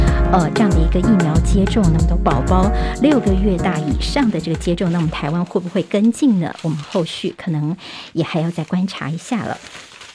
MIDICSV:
0, 0, Header, 1, 5, 480
1, 0, Start_track
1, 0, Tempo, 638298
1, 59, Time_signature, 4, 2, 24, 8
1, 6351, End_track
2, 0, Start_track
2, 0, Title_t, "Grand piano"
2, 0, Program_c, 0, 0
2, 57, Note_on_c, 0, 53, 93
2, 58, Note_on_c, 0, 56, 85
2, 60, Note_on_c, 0, 61, 84
2, 62, Note_on_c, 0, 65, 100
2, 231, Note_off_c, 0, 53, 0
2, 231, Note_off_c, 0, 56, 0
2, 232, Note_off_c, 0, 61, 0
2, 233, Note_off_c, 0, 65, 0
2, 420, Note_on_c, 0, 53, 78
2, 422, Note_on_c, 0, 56, 67
2, 424, Note_on_c, 0, 61, 67
2, 425, Note_on_c, 0, 65, 81
2, 590, Note_off_c, 0, 53, 0
2, 591, Note_off_c, 0, 56, 0
2, 592, Note_off_c, 0, 61, 0
2, 592, Note_off_c, 0, 65, 0
2, 776, Note_on_c, 0, 53, 78
2, 777, Note_on_c, 0, 56, 70
2, 779, Note_on_c, 0, 61, 68
2, 780, Note_on_c, 0, 65, 81
2, 951, Note_off_c, 0, 53, 0
2, 951, Note_off_c, 0, 56, 0
2, 952, Note_off_c, 0, 61, 0
2, 952, Note_off_c, 0, 65, 0
2, 1737, Note_on_c, 0, 53, 75
2, 1738, Note_on_c, 0, 56, 68
2, 1740, Note_on_c, 0, 61, 70
2, 1742, Note_on_c, 0, 65, 83
2, 1959, Note_off_c, 0, 53, 0
2, 1960, Note_off_c, 0, 56, 0
2, 1961, Note_off_c, 0, 61, 0
2, 1962, Note_off_c, 0, 65, 0
2, 1977, Note_on_c, 0, 54, 87
2, 1978, Note_on_c, 0, 58, 87
2, 1979, Note_on_c, 0, 63, 82
2, 1981, Note_on_c, 0, 66, 101
2, 2151, Note_off_c, 0, 54, 0
2, 2152, Note_off_c, 0, 58, 0
2, 2152, Note_off_c, 0, 63, 0
2, 2153, Note_off_c, 0, 66, 0
2, 2342, Note_on_c, 0, 54, 71
2, 2343, Note_on_c, 0, 58, 65
2, 2344, Note_on_c, 0, 63, 67
2, 2346, Note_on_c, 0, 66, 82
2, 2510, Note_off_c, 0, 54, 0
2, 2511, Note_off_c, 0, 58, 0
2, 2511, Note_off_c, 0, 63, 0
2, 2512, Note_off_c, 0, 66, 0
2, 2697, Note_on_c, 0, 54, 74
2, 2699, Note_on_c, 0, 58, 68
2, 2700, Note_on_c, 0, 63, 67
2, 2702, Note_on_c, 0, 66, 84
2, 2871, Note_off_c, 0, 54, 0
2, 2872, Note_off_c, 0, 58, 0
2, 2873, Note_off_c, 0, 63, 0
2, 2874, Note_off_c, 0, 66, 0
2, 3658, Note_on_c, 0, 54, 74
2, 3659, Note_on_c, 0, 58, 70
2, 3660, Note_on_c, 0, 63, 68
2, 3662, Note_on_c, 0, 66, 82
2, 3880, Note_off_c, 0, 54, 0
2, 3880, Note_off_c, 0, 58, 0
2, 3881, Note_off_c, 0, 63, 0
2, 3882, Note_off_c, 0, 66, 0
2, 3897, Note_on_c, 0, 56, 88
2, 3898, Note_on_c, 0, 60, 83
2, 3900, Note_on_c, 0, 63, 84
2, 3901, Note_on_c, 0, 65, 100
2, 4071, Note_off_c, 0, 56, 0
2, 4072, Note_off_c, 0, 60, 0
2, 4073, Note_off_c, 0, 63, 0
2, 4073, Note_off_c, 0, 65, 0
2, 4261, Note_on_c, 0, 56, 74
2, 4263, Note_on_c, 0, 60, 71
2, 4264, Note_on_c, 0, 63, 68
2, 4265, Note_on_c, 0, 65, 83
2, 4430, Note_off_c, 0, 56, 0
2, 4431, Note_off_c, 0, 60, 0
2, 4431, Note_off_c, 0, 63, 0
2, 4432, Note_off_c, 0, 65, 0
2, 4616, Note_on_c, 0, 56, 72
2, 4617, Note_on_c, 0, 60, 64
2, 4619, Note_on_c, 0, 63, 70
2, 4620, Note_on_c, 0, 65, 82
2, 4790, Note_off_c, 0, 56, 0
2, 4791, Note_off_c, 0, 60, 0
2, 4792, Note_off_c, 0, 63, 0
2, 4792, Note_off_c, 0, 65, 0
2, 6351, End_track
3, 0, Start_track
3, 0, Title_t, "Analog synth pad"
3, 0, Program_c, 1, 89
3, 0, Note_on_c, 1, 49, 78
3, 0, Note_on_c, 1, 53, 69
3, 0, Note_on_c, 1, 56, 71
3, 0, Note_on_c, 1, 65, 84
3, 1958, Note_off_c, 1, 49, 0
3, 1958, Note_off_c, 1, 53, 0
3, 1958, Note_off_c, 1, 56, 0
3, 1958, Note_off_c, 1, 65, 0
3, 1976, Note_on_c, 1, 58, 73
3, 1977, Note_on_c, 1, 51, 76
3, 1977, Note_on_c, 1, 66, 85
3, 1978, Note_on_c, 1, 54, 73
3, 3878, Note_off_c, 1, 58, 0
3, 3879, Note_off_c, 1, 54, 0
3, 3879, Note_off_c, 1, 66, 0
3, 3897, Note_on_c, 1, 56, 71
3, 3897, Note_on_c, 1, 60, 69
3, 3897, Note_on_c, 1, 65, 88
3, 5788, Note_off_c, 1, 51, 0
3, 5798, Note_off_c, 1, 56, 0
3, 5798, Note_off_c, 1, 65, 0
3, 5799, Note_off_c, 1, 60, 0
3, 6351, End_track
4, 0, Start_track
4, 0, Title_t, "Fingered electric bass"
4, 0, Program_c, 2, 33
4, 0, Note_on_c, 2, 37, 99
4, 209, Note_off_c, 2, 37, 0
4, 1017, Note_on_c, 2, 34, 98
4, 1315, Note_off_c, 2, 34, 0
4, 1382, Note_on_c, 2, 32, 89
4, 1477, Note_off_c, 2, 32, 0
4, 1738, Note_on_c, 2, 34, 82
4, 1934, Note_off_c, 2, 34, 0
4, 6351, End_track
5, 0, Start_track
5, 0, Title_t, "Drums"
5, 57, Note_on_c, 9, 82, 80
5, 58, Note_on_c, 9, 36, 125
5, 132, Note_off_c, 9, 82, 0
5, 133, Note_off_c, 9, 36, 0
5, 189, Note_on_c, 9, 63, 83
5, 264, Note_off_c, 9, 63, 0
5, 300, Note_on_c, 9, 82, 48
5, 376, Note_off_c, 9, 82, 0
5, 420, Note_on_c, 9, 37, 112
5, 424, Note_on_c, 9, 82, 78
5, 496, Note_off_c, 9, 37, 0
5, 499, Note_off_c, 9, 82, 0
5, 535, Note_on_c, 9, 82, 87
5, 538, Note_on_c, 9, 36, 93
5, 611, Note_off_c, 9, 82, 0
5, 613, Note_off_c, 9, 36, 0
5, 776, Note_on_c, 9, 82, 45
5, 778, Note_on_c, 9, 63, 68
5, 778, Note_on_c, 9, 64, 68
5, 851, Note_off_c, 9, 82, 0
5, 853, Note_off_c, 9, 63, 0
5, 853, Note_off_c, 9, 64, 0
5, 902, Note_on_c, 9, 37, 90
5, 904, Note_on_c, 9, 82, 75
5, 978, Note_off_c, 9, 37, 0
5, 979, Note_off_c, 9, 82, 0
5, 1017, Note_on_c, 9, 36, 111
5, 1017, Note_on_c, 9, 64, 66
5, 1020, Note_on_c, 9, 82, 84
5, 1092, Note_off_c, 9, 36, 0
5, 1092, Note_off_c, 9, 64, 0
5, 1095, Note_off_c, 9, 82, 0
5, 1143, Note_on_c, 9, 63, 86
5, 1218, Note_off_c, 9, 63, 0
5, 1252, Note_on_c, 9, 82, 49
5, 1256, Note_on_c, 9, 37, 95
5, 1264, Note_on_c, 9, 63, 64
5, 1327, Note_off_c, 9, 82, 0
5, 1331, Note_off_c, 9, 37, 0
5, 1339, Note_off_c, 9, 63, 0
5, 1383, Note_on_c, 9, 82, 73
5, 1386, Note_on_c, 9, 63, 78
5, 1458, Note_off_c, 9, 82, 0
5, 1461, Note_off_c, 9, 63, 0
5, 1498, Note_on_c, 9, 36, 90
5, 1499, Note_on_c, 9, 82, 74
5, 1573, Note_off_c, 9, 36, 0
5, 1574, Note_off_c, 9, 82, 0
5, 1734, Note_on_c, 9, 82, 51
5, 1738, Note_on_c, 9, 37, 97
5, 1738, Note_on_c, 9, 64, 80
5, 1810, Note_off_c, 9, 82, 0
5, 1813, Note_off_c, 9, 37, 0
5, 1813, Note_off_c, 9, 64, 0
5, 1861, Note_on_c, 9, 82, 79
5, 1864, Note_on_c, 9, 36, 101
5, 1936, Note_off_c, 9, 82, 0
5, 1940, Note_off_c, 9, 36, 0
5, 1977, Note_on_c, 9, 82, 82
5, 1978, Note_on_c, 9, 36, 122
5, 2053, Note_off_c, 9, 36, 0
5, 2053, Note_off_c, 9, 82, 0
5, 2108, Note_on_c, 9, 63, 82
5, 2183, Note_off_c, 9, 63, 0
5, 2222, Note_on_c, 9, 82, 48
5, 2297, Note_off_c, 9, 82, 0
5, 2343, Note_on_c, 9, 37, 107
5, 2346, Note_on_c, 9, 82, 81
5, 2418, Note_off_c, 9, 37, 0
5, 2421, Note_off_c, 9, 82, 0
5, 2457, Note_on_c, 9, 82, 88
5, 2459, Note_on_c, 9, 36, 94
5, 2532, Note_off_c, 9, 82, 0
5, 2534, Note_off_c, 9, 36, 0
5, 2696, Note_on_c, 9, 82, 43
5, 2699, Note_on_c, 9, 63, 68
5, 2699, Note_on_c, 9, 64, 70
5, 2771, Note_off_c, 9, 82, 0
5, 2774, Note_off_c, 9, 63, 0
5, 2774, Note_off_c, 9, 64, 0
5, 2825, Note_on_c, 9, 82, 75
5, 2900, Note_off_c, 9, 82, 0
5, 2937, Note_on_c, 9, 36, 104
5, 2937, Note_on_c, 9, 64, 66
5, 2940, Note_on_c, 9, 82, 80
5, 3012, Note_off_c, 9, 64, 0
5, 3013, Note_off_c, 9, 36, 0
5, 3015, Note_off_c, 9, 82, 0
5, 3064, Note_on_c, 9, 63, 80
5, 3139, Note_off_c, 9, 63, 0
5, 3174, Note_on_c, 9, 82, 47
5, 3178, Note_on_c, 9, 37, 90
5, 3186, Note_on_c, 9, 63, 65
5, 3249, Note_off_c, 9, 82, 0
5, 3253, Note_off_c, 9, 37, 0
5, 3261, Note_off_c, 9, 63, 0
5, 3304, Note_on_c, 9, 82, 74
5, 3309, Note_on_c, 9, 63, 80
5, 3379, Note_off_c, 9, 82, 0
5, 3384, Note_off_c, 9, 63, 0
5, 3418, Note_on_c, 9, 36, 91
5, 3418, Note_on_c, 9, 37, 92
5, 3418, Note_on_c, 9, 82, 72
5, 3493, Note_off_c, 9, 36, 0
5, 3493, Note_off_c, 9, 37, 0
5, 3493, Note_off_c, 9, 82, 0
5, 3655, Note_on_c, 9, 82, 52
5, 3658, Note_on_c, 9, 37, 96
5, 3660, Note_on_c, 9, 64, 80
5, 3730, Note_off_c, 9, 82, 0
5, 3733, Note_off_c, 9, 37, 0
5, 3736, Note_off_c, 9, 64, 0
5, 3780, Note_on_c, 9, 82, 74
5, 3785, Note_on_c, 9, 36, 98
5, 3855, Note_off_c, 9, 82, 0
5, 3860, Note_off_c, 9, 36, 0
5, 3897, Note_on_c, 9, 82, 78
5, 3972, Note_off_c, 9, 82, 0
5, 4031, Note_on_c, 9, 63, 80
5, 4106, Note_off_c, 9, 63, 0
5, 4142, Note_on_c, 9, 82, 48
5, 4217, Note_off_c, 9, 82, 0
5, 4263, Note_on_c, 9, 37, 106
5, 4266, Note_on_c, 9, 82, 78
5, 4338, Note_off_c, 9, 37, 0
5, 4341, Note_off_c, 9, 82, 0
5, 4377, Note_on_c, 9, 82, 86
5, 4452, Note_off_c, 9, 82, 0
5, 4617, Note_on_c, 9, 82, 43
5, 4618, Note_on_c, 9, 63, 67
5, 4618, Note_on_c, 9, 64, 67
5, 4693, Note_off_c, 9, 82, 0
5, 4694, Note_off_c, 9, 63, 0
5, 4694, Note_off_c, 9, 64, 0
5, 4744, Note_on_c, 9, 37, 87
5, 4746, Note_on_c, 9, 82, 74
5, 4819, Note_off_c, 9, 37, 0
5, 4821, Note_off_c, 9, 82, 0
5, 4857, Note_on_c, 9, 64, 65
5, 4861, Note_on_c, 9, 82, 79
5, 4932, Note_off_c, 9, 64, 0
5, 4936, Note_off_c, 9, 82, 0
5, 4984, Note_on_c, 9, 63, 82
5, 5059, Note_off_c, 9, 63, 0
5, 5093, Note_on_c, 9, 82, 48
5, 5097, Note_on_c, 9, 37, 88
5, 5104, Note_on_c, 9, 63, 64
5, 5168, Note_off_c, 9, 82, 0
5, 5172, Note_off_c, 9, 37, 0
5, 5179, Note_off_c, 9, 63, 0
5, 5224, Note_on_c, 9, 82, 71
5, 5227, Note_on_c, 9, 63, 77
5, 5299, Note_off_c, 9, 82, 0
5, 5302, Note_off_c, 9, 63, 0
5, 6351, End_track
0, 0, End_of_file